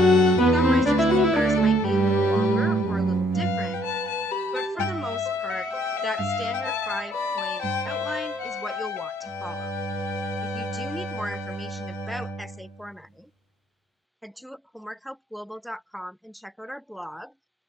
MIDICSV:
0, 0, Header, 1, 5, 480
1, 0, Start_track
1, 0, Key_signature, 1, "major"
1, 0, Tempo, 476190
1, 400, Time_signature, 3, 2, 24, 8
1, 1366, Tempo, 496689
1, 3766, Tempo, 469116
1, 6646, Tempo, 485830
1, 7606, Tempo, 529101
1, 8566, Tempo, 566038
1, 13126, End_track
2, 0, Start_track
2, 0, Title_t, "Violin"
2, 0, Program_c, 0, 40
2, 0, Note_on_c, 0, 69, 73
2, 389, Note_on_c, 0, 71, 82
2, 404, Note_off_c, 0, 69, 0
2, 860, Note_off_c, 0, 71, 0
2, 866, Note_on_c, 0, 71, 74
2, 1364, Note_on_c, 0, 69, 66
2, 1379, Note_off_c, 0, 71, 0
2, 1841, Note_on_c, 0, 71, 74
2, 1856, Note_off_c, 0, 69, 0
2, 3093, Note_off_c, 0, 71, 0
2, 3298, Note_on_c, 0, 77, 61
2, 3668, Note_on_c, 0, 79, 51
2, 3683, Note_off_c, 0, 77, 0
2, 3761, Note_off_c, 0, 79, 0
2, 3767, Note_on_c, 0, 81, 70
2, 4006, Note_off_c, 0, 81, 0
2, 4011, Note_on_c, 0, 81, 58
2, 4256, Note_on_c, 0, 83, 52
2, 4271, Note_off_c, 0, 81, 0
2, 4495, Note_off_c, 0, 83, 0
2, 4501, Note_on_c, 0, 81, 61
2, 4583, Note_off_c, 0, 81, 0
2, 4746, Note_on_c, 0, 79, 73
2, 4828, Note_off_c, 0, 79, 0
2, 4984, Note_on_c, 0, 76, 60
2, 5464, Note_on_c, 0, 78, 58
2, 5479, Note_off_c, 0, 76, 0
2, 5692, Note_off_c, 0, 78, 0
2, 5699, Note_on_c, 0, 79, 65
2, 5942, Note_on_c, 0, 76, 66
2, 5957, Note_off_c, 0, 79, 0
2, 6167, Note_on_c, 0, 77, 73
2, 6182, Note_off_c, 0, 76, 0
2, 6523, Note_off_c, 0, 77, 0
2, 6528, Note_on_c, 0, 79, 68
2, 6576, Note_off_c, 0, 79, 0
2, 6640, Note_on_c, 0, 81, 69
2, 6873, Note_off_c, 0, 81, 0
2, 6884, Note_on_c, 0, 81, 60
2, 6963, Note_off_c, 0, 81, 0
2, 7118, Note_on_c, 0, 83, 63
2, 7360, Note_on_c, 0, 81, 72
2, 7375, Note_off_c, 0, 83, 0
2, 7593, Note_off_c, 0, 81, 0
2, 7599, Note_on_c, 0, 79, 71
2, 7828, Note_off_c, 0, 79, 0
2, 7838, Note_on_c, 0, 76, 59
2, 8307, Note_off_c, 0, 76, 0
2, 8314, Note_on_c, 0, 78, 48
2, 8561, Note_on_c, 0, 79, 54
2, 8575, Note_off_c, 0, 78, 0
2, 8805, Note_on_c, 0, 76, 45
2, 8818, Note_off_c, 0, 79, 0
2, 9045, Note_off_c, 0, 76, 0
2, 9050, Note_on_c, 0, 79, 52
2, 11573, Note_off_c, 0, 79, 0
2, 13126, End_track
3, 0, Start_track
3, 0, Title_t, "Violin"
3, 0, Program_c, 1, 40
3, 0, Note_on_c, 1, 78, 102
3, 383, Note_on_c, 1, 71, 89
3, 398, Note_off_c, 1, 78, 0
3, 611, Note_off_c, 1, 71, 0
3, 617, Note_on_c, 1, 72, 92
3, 858, Note_off_c, 1, 72, 0
3, 864, Note_on_c, 1, 74, 97
3, 915, Note_off_c, 1, 74, 0
3, 991, Note_on_c, 1, 76, 83
3, 1041, Note_off_c, 1, 76, 0
3, 1111, Note_on_c, 1, 78, 80
3, 1218, Note_off_c, 1, 78, 0
3, 1224, Note_on_c, 1, 76, 79
3, 1348, Note_on_c, 1, 74, 87
3, 1363, Note_off_c, 1, 76, 0
3, 1581, Note_on_c, 1, 69, 76
3, 1595, Note_off_c, 1, 74, 0
3, 1830, Note_on_c, 1, 67, 77
3, 1844, Note_off_c, 1, 69, 0
3, 2805, Note_off_c, 1, 67, 0
3, 3768, Note_on_c, 1, 71, 48
3, 4130, Note_off_c, 1, 71, 0
3, 4259, Note_on_c, 1, 71, 46
3, 4615, Note_off_c, 1, 71, 0
3, 5219, Note_on_c, 1, 72, 49
3, 5574, Note_off_c, 1, 72, 0
3, 5706, Note_on_c, 1, 72, 46
3, 6052, Note_off_c, 1, 72, 0
3, 6659, Note_on_c, 1, 71, 53
3, 7003, Note_off_c, 1, 71, 0
3, 7129, Note_on_c, 1, 71, 48
3, 7485, Note_off_c, 1, 71, 0
3, 8082, Note_on_c, 1, 72, 46
3, 8442, Note_off_c, 1, 72, 0
3, 8574, Note_on_c, 1, 72, 40
3, 8933, Note_off_c, 1, 72, 0
3, 9057, Note_on_c, 1, 74, 36
3, 11580, Note_off_c, 1, 74, 0
3, 13126, End_track
4, 0, Start_track
4, 0, Title_t, "Viola"
4, 0, Program_c, 2, 41
4, 0, Note_on_c, 2, 66, 100
4, 390, Note_off_c, 2, 66, 0
4, 397, Note_on_c, 2, 59, 113
4, 478, Note_off_c, 2, 59, 0
4, 631, Note_on_c, 2, 60, 89
4, 863, Note_off_c, 2, 60, 0
4, 869, Note_on_c, 2, 62, 103
4, 920, Note_off_c, 2, 62, 0
4, 999, Note_on_c, 2, 64, 86
4, 1118, Note_on_c, 2, 66, 87
4, 1133, Note_off_c, 2, 64, 0
4, 1246, Note_on_c, 2, 64, 93
4, 1262, Note_off_c, 2, 66, 0
4, 1368, Note_on_c, 2, 62, 81
4, 1383, Note_off_c, 2, 64, 0
4, 1604, Note_off_c, 2, 62, 0
4, 1609, Note_on_c, 2, 57, 80
4, 1686, Note_off_c, 2, 57, 0
4, 1837, Note_on_c, 2, 55, 84
4, 2789, Note_off_c, 2, 55, 0
4, 3298, Note_on_c, 2, 71, 53
4, 4251, Note_on_c, 2, 67, 42
4, 4266, Note_off_c, 2, 71, 0
4, 4725, Note_off_c, 2, 67, 0
4, 4731, Note_on_c, 2, 76, 65
4, 7076, Note_off_c, 2, 76, 0
4, 7114, Note_on_c, 2, 74, 51
4, 7594, Note_off_c, 2, 74, 0
4, 7605, Note_on_c, 2, 72, 58
4, 8546, Note_off_c, 2, 72, 0
4, 8565, Note_on_c, 2, 76, 36
4, 8633, Note_off_c, 2, 76, 0
4, 9050, Note_on_c, 2, 71, 40
4, 11573, Note_off_c, 2, 71, 0
4, 13126, End_track
5, 0, Start_track
5, 0, Title_t, "Cello"
5, 0, Program_c, 3, 42
5, 0, Note_on_c, 3, 42, 81
5, 387, Note_off_c, 3, 42, 0
5, 392, Note_on_c, 3, 40, 88
5, 865, Note_off_c, 3, 40, 0
5, 871, Note_on_c, 3, 38, 69
5, 1352, Note_off_c, 3, 38, 0
5, 1358, Note_on_c, 3, 38, 73
5, 1831, Note_off_c, 3, 38, 0
5, 1838, Note_on_c, 3, 43, 71
5, 2322, Note_on_c, 3, 45, 64
5, 2336, Note_off_c, 3, 43, 0
5, 2808, Note_off_c, 3, 45, 0
5, 2812, Note_on_c, 3, 42, 64
5, 3286, Note_off_c, 3, 42, 0
5, 3298, Note_on_c, 3, 43, 54
5, 3668, Note_off_c, 3, 43, 0
5, 4733, Note_on_c, 3, 43, 54
5, 5116, Note_off_c, 3, 43, 0
5, 6164, Note_on_c, 3, 43, 52
5, 6542, Note_off_c, 3, 43, 0
5, 7607, Note_on_c, 3, 43, 53
5, 7974, Note_off_c, 3, 43, 0
5, 9053, Note_on_c, 3, 43, 35
5, 11575, Note_off_c, 3, 43, 0
5, 13126, End_track
0, 0, End_of_file